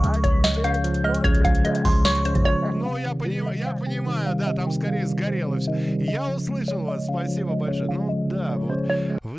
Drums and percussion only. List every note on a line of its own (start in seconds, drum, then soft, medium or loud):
0.04 closed hi-hat medium
0.14 closed hi-hat medium
0.24 kick loud
0.24 closed hi-hat medium
0.44 snare loud
0.44 closed hi-hat medium
0.54 closed hi-hat medium
0.64 closed hi-hat medium
0.74 closed hi-hat medium
0.84 closed hi-hat medium
0.94 closed hi-hat medium
1.14 closed hi-hat medium
1.25 kick loud
1.25 closed hi-hat medium
1.35 closed hi-hat medium
1.45 kick loud
1.45 closed hi-hat medium
1.55 closed hi-hat medium
1.65 closed hi-hat medium
1.75 closed hi-hat medium
1.85 kick loud
1.85 open hi-hat medium
2.05 snare loud
2.05 closed hi-hat medium
2.15 closed hi-hat medium
2.25 closed hi-hat medium
2.35 kick medium
2.35 closed hi-hat medium